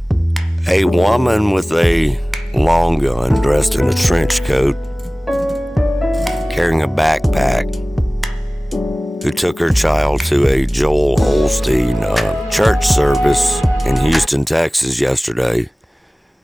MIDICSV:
0, 0, Header, 1, 6, 480
1, 0, Start_track
1, 0, Key_signature, 3, "minor"
1, 0, Tempo, 983607
1, 1614, Time_signature, 4, 2, 24, 8
1, 6968, End_track
2, 0, Start_track
2, 0, Title_t, "Soft synth lead"
2, 0, Program_c, 0, 80
2, 5459, Note_on_c, 0, 73, 98
2, 5699, Note_on_c, 0, 76, 103
2, 5707, Note_off_c, 0, 73, 0
2, 6177, Note_on_c, 0, 78, 124
2, 6184, Note_off_c, 0, 76, 0
2, 6655, Note_off_c, 0, 78, 0
2, 6657, Note_on_c, 0, 78, 107
2, 6879, Note_off_c, 0, 78, 0
2, 6896, Note_on_c, 0, 80, 125
2, 6968, Note_off_c, 0, 80, 0
2, 6968, End_track
3, 0, Start_track
3, 0, Title_t, "Grand piano"
3, 0, Program_c, 1, 0
3, 0, Control_c, 1, 64, 127
3, 415, Note_on_c, 1, 54, 53
3, 418, Note_on_c, 1, 56, 50
3, 422, Note_on_c, 1, 62, 60
3, 734, Note_off_c, 1, 54, 0
3, 735, Note_off_c, 1, 56, 0
3, 737, Note_off_c, 1, 62, 0
3, 1612, Note_on_c, 1, 69, 79
3, 1615, Note_on_c, 1, 68, 54
3, 1618, Note_on_c, 1, 57, 61
3, 1619, Control_c, 1, 64, 0
3, 1621, Note_on_c, 1, 64, 60
3, 1696, Control_c, 1, 64, 127
3, 1836, Note_off_c, 1, 69, 0
3, 1841, Note_off_c, 1, 57, 0
3, 1852, Note_on_c, 1, 71, 83
3, 1862, Note_on_c, 1, 59, 65
3, 2558, Note_off_c, 1, 59, 0
3, 2573, Note_on_c, 1, 73, 94
3, 2581, Note_on_c, 1, 61, 75
3, 2594, Note_off_c, 1, 71, 0
3, 2801, Note_off_c, 1, 61, 0
3, 2814, Note_on_c, 1, 74, 86
3, 2821, Note_off_c, 1, 73, 0
3, 2822, Note_on_c, 1, 62, 67
3, 2930, Note_off_c, 1, 62, 0
3, 2934, Note_on_c, 1, 76, 89
3, 2935, Note_off_c, 1, 64, 0
3, 2937, Note_off_c, 1, 74, 0
3, 2943, Note_on_c, 1, 64, 73
3, 3050, Note_off_c, 1, 64, 0
3, 3053, Note_on_c, 1, 78, 90
3, 3057, Note_off_c, 1, 76, 0
3, 3063, Note_on_c, 1, 66, 69
3, 3394, Note_off_c, 1, 78, 0
3, 3399, Note_off_c, 1, 66, 0
3, 3515, Note_off_c, 1, 68, 0
3, 3536, Note_on_c, 1, 54, 53
3, 3538, Note_on_c, 1, 56, 47
3, 3541, Control_c, 1, 64, 0
3, 3541, Note_on_c, 1, 62, 57
3, 3633, Control_c, 1, 64, 127
3, 3854, Note_off_c, 1, 54, 0
3, 3855, Note_off_c, 1, 56, 0
3, 3857, Note_off_c, 1, 62, 0
3, 4256, Note_on_c, 1, 54, 49
3, 4258, Note_on_c, 1, 56, 43
3, 4260, Note_on_c, 1, 62, 52
3, 4475, Note_off_c, 1, 54, 0
3, 4476, Note_off_c, 1, 56, 0
3, 4477, Note_off_c, 1, 62, 0
3, 5443, Note_on_c, 1, 56, 51
3, 5451, Note_on_c, 1, 61, 61
3, 5458, Note_on_c, 1, 64, 58
3, 5460, Control_c, 1, 64, 0
3, 5466, Note_on_c, 1, 68, 59
3, 5474, Note_on_c, 1, 71, 74
3, 5475, Note_on_c, 1, 57, 67
3, 5480, Note_off_c, 1, 56, 0
3, 5535, Control_c, 1, 64, 127
3, 6968, Note_off_c, 1, 57, 0
3, 6968, Note_off_c, 1, 61, 0
3, 6968, Note_off_c, 1, 64, 0
3, 6968, Note_off_c, 1, 68, 0
3, 6968, Note_off_c, 1, 71, 0
3, 6968, End_track
4, 0, Start_track
4, 0, Title_t, "String section"
4, 0, Program_c, 2, 48
4, 5453, Note_on_c, 2, 57, 75
4, 5454, Note_on_c, 2, 52, 82
4, 5454, Note_on_c, 2, 59, 73
4, 5454, Note_on_c, 2, 68, 92
4, 6968, Note_off_c, 2, 52, 0
4, 6968, Note_off_c, 2, 57, 0
4, 6968, Note_off_c, 2, 59, 0
4, 6968, Note_off_c, 2, 68, 0
4, 6968, End_track
5, 0, Start_track
5, 0, Title_t, "808-style bass"
5, 0, Program_c, 3, 38
5, 53, Note_on_c, 3, 40, 96
5, 874, Note_off_c, 3, 40, 0
5, 895, Note_on_c, 3, 28, 101
5, 1240, Note_off_c, 3, 28, 0
5, 1255, Note_on_c, 3, 28, 99
5, 1600, Note_off_c, 3, 28, 0
5, 1614, Note_on_c, 3, 30, 100
5, 1856, Note_on_c, 3, 42, 93
5, 1863, Note_off_c, 3, 30, 0
5, 1969, Note_off_c, 3, 42, 0
5, 1974, Note_on_c, 3, 30, 95
5, 2794, Note_off_c, 3, 30, 0
5, 2816, Note_on_c, 3, 30, 110
5, 3296, Note_on_c, 3, 42, 92
5, 3303, Note_off_c, 3, 30, 0
5, 3416, Note_on_c, 3, 30, 99
5, 3423, Note_off_c, 3, 42, 0
5, 3529, Note_off_c, 3, 30, 0
5, 3535, Note_on_c, 3, 28, 104
5, 3775, Note_on_c, 3, 30, 95
5, 3782, Note_off_c, 3, 28, 0
5, 3888, Note_off_c, 3, 30, 0
5, 3894, Note_on_c, 3, 26, 97
5, 4355, Note_off_c, 3, 26, 0
5, 4735, Note_on_c, 3, 32, 107
5, 4975, Note_on_c, 3, 40, 103
5, 4983, Note_off_c, 3, 32, 0
5, 5089, Note_off_c, 3, 40, 0
5, 5096, Note_on_c, 3, 28, 98
5, 5336, Note_on_c, 3, 32, 99
5, 5343, Note_off_c, 3, 28, 0
5, 5449, Note_off_c, 3, 32, 0
5, 5455, Note_on_c, 3, 30, 108
5, 6155, Note_off_c, 3, 30, 0
5, 6177, Note_on_c, 3, 30, 103
5, 6636, Note_off_c, 3, 30, 0
5, 6655, Note_on_c, 3, 28, 114
5, 6968, Note_off_c, 3, 28, 0
5, 6968, End_track
6, 0, Start_track
6, 0, Title_t, "Drums"
6, 52, Note_on_c, 9, 36, 86
6, 101, Note_off_c, 9, 36, 0
6, 177, Note_on_c, 9, 26, 110
6, 226, Note_off_c, 9, 26, 0
6, 894, Note_on_c, 9, 36, 104
6, 943, Note_off_c, 9, 36, 0
6, 1140, Note_on_c, 9, 26, 111
6, 1189, Note_off_c, 9, 26, 0
6, 1255, Note_on_c, 9, 36, 77
6, 1304, Note_off_c, 9, 36, 0
6, 1613, Note_on_c, 9, 36, 113
6, 1662, Note_off_c, 9, 36, 0
6, 1973, Note_on_c, 9, 36, 86
6, 2022, Note_off_c, 9, 36, 0
6, 2100, Note_on_c, 9, 26, 106
6, 2149, Note_off_c, 9, 26, 0
6, 2815, Note_on_c, 9, 36, 102
6, 2863, Note_off_c, 9, 36, 0
6, 3059, Note_on_c, 9, 26, 115
6, 3108, Note_off_c, 9, 26, 0
6, 3534, Note_on_c, 9, 36, 117
6, 3535, Note_on_c, 9, 42, 73
6, 3583, Note_off_c, 9, 36, 0
6, 3584, Note_off_c, 9, 42, 0
6, 3774, Note_on_c, 9, 42, 73
6, 3823, Note_off_c, 9, 42, 0
6, 3894, Note_on_c, 9, 36, 83
6, 3942, Note_off_c, 9, 36, 0
6, 4017, Note_on_c, 9, 42, 57
6, 4019, Note_on_c, 9, 26, 113
6, 4065, Note_off_c, 9, 42, 0
6, 4068, Note_off_c, 9, 26, 0
6, 4252, Note_on_c, 9, 42, 69
6, 4301, Note_off_c, 9, 42, 0
6, 4496, Note_on_c, 9, 42, 71
6, 4544, Note_off_c, 9, 42, 0
6, 4735, Note_on_c, 9, 36, 105
6, 4739, Note_on_c, 9, 42, 67
6, 4783, Note_off_c, 9, 36, 0
6, 4788, Note_off_c, 9, 42, 0
6, 4970, Note_on_c, 9, 42, 61
6, 4979, Note_on_c, 9, 26, 117
6, 5019, Note_off_c, 9, 42, 0
6, 5028, Note_off_c, 9, 26, 0
6, 5095, Note_on_c, 9, 36, 76
6, 5144, Note_off_c, 9, 36, 0
6, 5215, Note_on_c, 9, 42, 60
6, 5264, Note_off_c, 9, 42, 0
6, 5454, Note_on_c, 9, 36, 115
6, 5454, Note_on_c, 9, 42, 79
6, 5454, Note_on_c, 9, 49, 96
6, 5502, Note_off_c, 9, 42, 0
6, 5502, Note_off_c, 9, 49, 0
6, 5503, Note_off_c, 9, 36, 0
6, 5693, Note_on_c, 9, 42, 77
6, 5742, Note_off_c, 9, 42, 0
6, 5937, Note_on_c, 9, 42, 61
6, 5939, Note_on_c, 9, 39, 121
6, 5986, Note_off_c, 9, 42, 0
6, 5988, Note_off_c, 9, 39, 0
6, 6173, Note_on_c, 9, 42, 74
6, 6176, Note_on_c, 9, 36, 93
6, 6222, Note_off_c, 9, 42, 0
6, 6225, Note_off_c, 9, 36, 0
6, 6297, Note_on_c, 9, 36, 107
6, 6346, Note_off_c, 9, 36, 0
6, 6416, Note_on_c, 9, 42, 73
6, 6465, Note_off_c, 9, 42, 0
6, 6654, Note_on_c, 9, 42, 45
6, 6655, Note_on_c, 9, 36, 112
6, 6702, Note_off_c, 9, 42, 0
6, 6704, Note_off_c, 9, 36, 0
6, 6734, Note_on_c, 9, 42, 61
6, 6783, Note_off_c, 9, 42, 0
6, 6813, Note_on_c, 9, 42, 69
6, 6862, Note_off_c, 9, 42, 0
6, 6890, Note_on_c, 9, 42, 65
6, 6899, Note_on_c, 9, 39, 121
6, 6939, Note_off_c, 9, 42, 0
6, 6948, Note_off_c, 9, 39, 0
6, 6968, End_track
0, 0, End_of_file